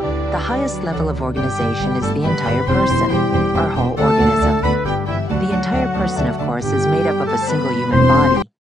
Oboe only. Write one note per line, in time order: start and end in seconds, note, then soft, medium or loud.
0.03 0.90 D5 soft
0.92 1.02 D5 soft
1.36 1.98 G4 medium
2.02 2.12 A4 medium
2.24 2.67 B4 medium
2.68 3.13 C5 medium
3.11 3.76 G4 medium
3.98 4.65 A4 medium
4.63 4.85 B4 medium
4.86 4.95 G4 medium
5.07 5.17 E4 medium
5.29 6.37 F#4 medium
6.62 7.23 G4 medium
7.26 7.48 A4 medium
7.49 7.91 B4 medium
7.92 8.35 C5 medium
8.35 8.42 G4 medium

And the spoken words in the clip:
The highest level of organization is the entire person, or whole organism. The entire person, of course, is made up of a single human body.